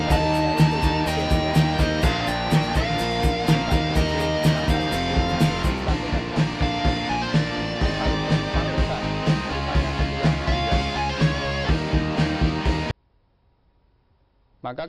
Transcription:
Already playing: A#3 D#4 G4 D#5 F5
0.10 D#2 D#3 G3 A#3 D#4 D#5 A5, kick, open hi-hat, shaker
0.34 shaker
0.57 D#2 D#3 G3 A#3 D#4, snare, open hi-hat, shaker
0.71 shaker
0.82 D#2 D#3 G3 A#3 D#4, kick, shaker
1.05 D#2 D#3 G3 A#3 D#4 D#5 G5, open hi-hat, shaker
1.18 shaker
1.30 D#2, kick, shaker
1.54 D#2 D#3 G3 A#3 D#4, snare, open hi-hat, shaker
1.78 D#2 D#3 G3 A#3 D#4 C5 D#5, kick, shaker
2.02 A#1 A#2 D3 F3 A#3 D4 F4 A#4 D5 F5, kick, crash, shaker
2.20 D5 F5
2.27 A#1 D5 G5, shaker
2.50 A#1 A#2 D3 F3 A#3 D4, snare, open hi-hat, shaker
2.63 shaker
2.75 A#1 A#2 D3 F3 A#3 D4 A#4 F5, kick, shaker
2.89 snare
2.99 A#1 A#2 D3 F3 A#3 D4, open hi-hat, shaker
3.11 shaker
3.23 A#1, kick, shaker
3.47 A#1 A#2 D3 F3 A#3 D4 A#4 F5, snare, open hi-hat, shaker
3.71 D#2 D#3 G3 A#3 D#4 G4 D#5, kick, shaker
3.95 D#2 D#3 G3 A#3 D#4 A#4 D#5, kick, open hi-hat, shaker
4.08 shaker
4.20 A#4 D#5, shaker
4.44 D#2 D#3 G3 A#3 D#4, snare, open hi-hat, shaker
4.57 shaker
4.68 D#2 D#3 G3 A#3 D#4 C5 F5, kick, shaker
4.80 snare, shaker
4.91 F1 F2 C3 F3 A3 C4 A4 F5, open hi-hat, shaker
5.16 F1, kick
5.28 snare, shaker
5.40 F1 F2 C3 F3 A3 C4, snare, open hi-hat, shaker
5.64 C2 F2 C3 F3 A3 C4, kick, shaker
5.77 shaker
5.88 A#1 A#2 D3 F3 A#3 D4 F4 D5, kick, open hi-hat
6.12 A#1 F3 A#3 D4, kick
6.36 A#1 D3 F3 A#3 D4, snare, open hi-hat
6.61 A#1 F3 A#3 D4 F5, kick
6.84 A#1 A#2 D3 F3 A#3 D4, kick, open hi-hat
7.09 A#1 F3 A#3 D4 G#5
7.22 C5
7.33 A#1 A#2 D3 F3 A#3 D4 D5, snare, open hi-hat
7.57 A1
7.81 G#1 G#2 D#3 G#3 C4 D#4 C5, kick, open hi-hat
8.04 G#1 G#3 C4 D#4, kick
8.28 G#1 D#3 G#3 C4 D#4, snare, open hi-hat
8.53 G#1 G#3 C4 D#4, kick
8.77 G#1 G#2 D#3 G#3 C4 D#4, kick, open hi-hat
9.02 G#1 G#3 C4 D#4
9.26 C2 G#2 D#3 G#3 C4 D#4, snare, open hi-hat
9.50 C#2 C#3 G#3 C#4 F4 C#5
9.73 C#2 C#3 G#3 C#4 F4, kick, open hi-hat
9.97 C#2 G#3 C#4 F4, kick
10.21 C#2 C#3 G#3 C#4 F4, snare, open hi-hat
10.46 C#2 G#3 C#4 F4 F5, kick
10.71 C#2 C#3 G#3 C#4 F4, kick, open hi-hat
10.95 C#2 G#3 C#4 F4 G#5
11.09 C5
11.18 C#2 C#3 G#3 C#4 F4 C#5, snare, open hi-hat
11.44 C#2
11.67 D#2 D#3 G3 A#3 D#4 G4 D#5, kick, open hi-hat
11.93 D#2 G3 A#3 D#4, kick
12.16 D#2 D#3 G3 A#3 D#4, snare, open hi-hat
12.41 D#2 G3 A#3 D#4, kick
12.64 D#2 D#3 G3 A#3 D#4, kick, open hi-hat

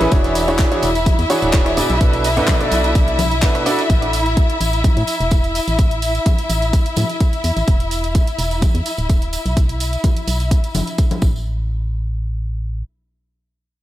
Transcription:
Already playing: E4 E5
0.01 A1 E3 C#4 G#4 A4 B4, snare, closed hi-hat, tambourine
0.11 E1 E3 D4 F#4 G#4 C#5, kick, closed hi-hat, tambourine
0.24 snare, closed hi-hat, tambourine
0.35 closed hi-hat, open hi-hat, tambourine
0.48 E3 D4 F#4 G#4 C#5, closed hi-hat, tambourine
0.58 kick, snare, clap, closed hi-hat, tambourine
0.72 E3 D4 F#4 G#4 C#5, closed hi-hat, tambourine
0.83 E1, closed hi-hat, open hi-hat, tambourine
0.95 closed hi-hat, tambourine
1.06 kick, closed hi-hat, tambourine, high conga
1.19 E2, closed hi-hat, tambourine
1.30 E3 D4 F#4 G#4 C#5, closed hi-hat, open hi-hat, tambourine
1.42 D1, closed hi-hat, tambourine
1.53 E3 D4 F#4 G#4 C#5, kick, snare, clap, closed hi-hat, tambourine
1.66 cross-stick, snare, closed hi-hat, tambourine
1.77 B2 D4 F#4 G#4 D5, closed hi-hat, open hi-hat, tambourine
1.90 B1, snare, closed hi-hat, tambourine
2.01 B2 D4 F#4 A4 B4, kick, closed hi-hat, tambourine
2.13 closed hi-hat, tambourine
2.24 open hi-hat, tambourine
2.36 B2 D4 F#4 A4 B4, closed hi-hat, tambourine
2.47 kick, snare, clap, closed hi-hat, tambourine, high conga
2.61 B2 D4 F#4 A4 D5, closed hi-hat, tambourine
2.72 B1, closed hi-hat, open hi-hat, tambourine
2.84 closed hi-hat, tambourine
2.95 B1, kick, closed hi-hat, tambourine
3.08 closed hi-hat, tambourine
3.19 closed hi-hat, open hi-hat, tambourine, high conga
3.31 closed hi-hat, tambourine
3.42 B2 D4 F#4 A4 B4, kick, snare, clap, closed hi-hat, tambourine
3.55 cross-stick, closed hi-hat, tambourine
3.66 D4 F#4 A4 D5, closed hi-hat, open hi-hat, tambourine
3.78 snare, closed hi-hat, tambourine
3.90 A1, kick, closed hi-hat, tambourine
4.02 closed hi-hat, tambourine
4.13 open hi-hat, tambourine
4.26 closed hi-hat, tambourine
4.37 kick, closed hi-hat, tambourine
4.50 closed hi-hat, tambourine
4.61 A1, open hi-hat, tambourine
4.73 closed hi-hat, tambourine
4.84 kick, closed hi-hat, tambourine, high conga
4.97 A2, closed hi-hat, tambourine
5.07 open hi-hat, tambourine
5.20 E1, closed hi-hat, tambourine
5.31 kick, closed hi-hat, tambourine
5.43 closed hi-hat, tambourine
5.55 open hi-hat, tambourine
5.68 A1, closed hi-hat, tambourine
5.78 kick, closed hi-hat, tambourine
5.91 closed hi-hat, tambourine
6.02 open hi-hat, tambourine
6.15 closed hi-hat, tambourine
6.26 kick, closed hi-hat, tambourine, high conga
6.38 closed hi-hat, tambourine
6.50 A1, open hi-hat, tambourine
6.62 closed hi-hat, tambourine
6.73 kick, closed hi-hat, tambourine
6.86 closed hi-hat, tambourine
6.96 A2, open hi-hat, tambourine, high conga
7.09 closed hi-hat, tambourine
7.20 kick, closed hi-hat, tambourine
7.33 closed hi-hat, tambourine
7.44 E2, open hi-hat, tambourine
7.57 A1, closed hi-hat, tambourine
7.68 E1, kick, closed hi-hat, tambourine
7.80 closed hi-hat, tambourine
7.91 open hi-hat, tambourine
8.04 closed hi-hat, tambourine
8.15 kick, closed hi-hat, tambourine
8.27 closed hi-hat, tambourine
8.39 E1, open hi-hat, tambourine
8.51 closed hi-hat, tambourine
8.62 kick, closed hi-hat, tambourine, high conga
8.75 E2, closed hi-hat, tambourine
8.86 open hi-hat, tambourine
8.97 D1, closed hi-hat, tambourine
9.10 kick, closed hi-hat, tambourine
9.22 closed hi-hat, tambourine
9.33 open hi-hat, tambourine
9.46 B1, closed hi-hat, tambourine
9.57 kick, closed hi-hat, tambourine
9.69 closed hi-hat, tambourine
9.80 open hi-hat, tambourine
9.93 closed hi-hat, tambourine
10.04 kick, closed hi-hat, tambourine, high conga
10.17 closed hi-hat, tambourine
10.28 B1, open hi-hat, tambourine
10.40 closed hi-hat, tambourine
10.51 kick, closed hi-hat, tambourine
10.64 closed hi-hat, tambourine
10.75 F#1, open hi-hat, tambourine, high conga
10.87 closed hi-hat, tambourine
10.98 kick, closed hi-hat, tambourine
11.11 closed hi-hat, tambourine, high conga
11.22 A1, kick, tambourine
11.36 tambourine

